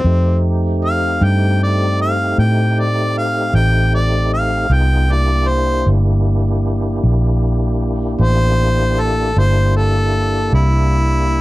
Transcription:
Already playing: C4
0.04 F2 A3 C4 D#4 G4
0.85 F5
1.21 G2 G5
1.63 D5
2.02 F5
2.38 A2 G5
2.79 D5
3.18 F5
3.54 A1 G5
3.95 D5
4.34 F5
4.70 C2 B3 D#4 F4 G#4 G5
5.10 A#3 D4 E4 G4 D5
5.48 C5
5.86 G1
7.04 A#1
8.19 A1 C5
9.00 A4
9.36 G1 A#3 D4 E4 G4 C5
9.76 A4
10.53 C2 E4

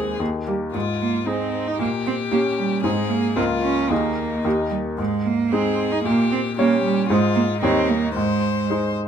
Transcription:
Already playing: D#2 G#3 C4 G#4
0.20 D#2 A#3
0.47 G3 A#3 G4
0.73 G#2 G#3 F4
1.00 A#3
1.26 C4 D#4 G#4
1.68 D#4
1.78 A#2 A#3 G4
2.07 C4
2.31 A#3 C#4 G4
2.58 G3
2.83 G#2 G#3 C4 D#4 G#4
3.09 A#3
3.36 C#2 A#3 C4 F4 A#4
3.62 C#4
3.90 D#2 A#3 D#4 G#4
4.44 D#2 A#3 D#4 G4
4.70 G3
4.98 G#2 G#3
5.25 A#3
5.52 G#3 C4 D#4 G#4
5.92 D#4
6.04 A#2 A#3 G4
6.32 C4
6.57 G3 A#3 C#4 G4 C#5
6.84 G3
7.09 G#2 G#3 D#4 F4 C5
7.35 A#3
7.61 D#2 G3 C4 D#4 C#5
7.89 A#3
8.15 G#2 G#3 C5
8.70 G#3 D#4 C5

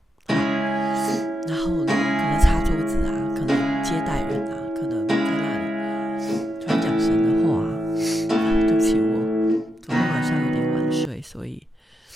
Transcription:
0.29 C#3 G#3 C#4 E4 G#4
1.08 C#3 G#3
1.87 C#3 G#3 C#4 E4 G#4
3.48 C#3 G#3 C#4 E4 G#4
4.30 C#3 G#3
5.09 C#3 G#3 C#4 E4 G#4
6.28 A2 E3 A3
6.68 A2 E3 A3 C#4 E4 A4
8.29 A2 E3 A3 C#4 E4 A4
9.50 B2 D#3 F#3
9.89 B2 D#3 F#3 B3 D#4 B4

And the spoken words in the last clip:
哈然后呢，可能擦桌子啊，可能接待人啊，可能在那里传讲神的话啊。啊，对不起，我昨天晚上有点晚睡，所以